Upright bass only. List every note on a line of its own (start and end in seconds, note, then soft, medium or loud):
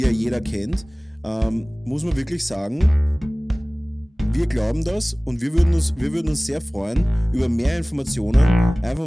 0.04 0.39 D2 loud
0.46 1.25 D2 medium
1.42 2.56 A1 medium
2.81 3.15 D2 loud
3.21 4.02 D2 medium
4.20 5.33 A1 loud
5.58 5.92 D2 loud
6.00 6.79 D2 medium
6.96 7.30 A1 loud
7.39 7.63 E2 medium
7.65 8.03 D2 medium
8.07 8.31 C2 medium
8.34 8.68 A#1 loud
8.76 8.97 A#1 medium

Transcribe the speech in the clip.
ja jeder kennt, ähm, muss man wirklich sagen, wir glauben das und wir würden, uns, wir würden uns sehr freuen über mehr Informationen, einfach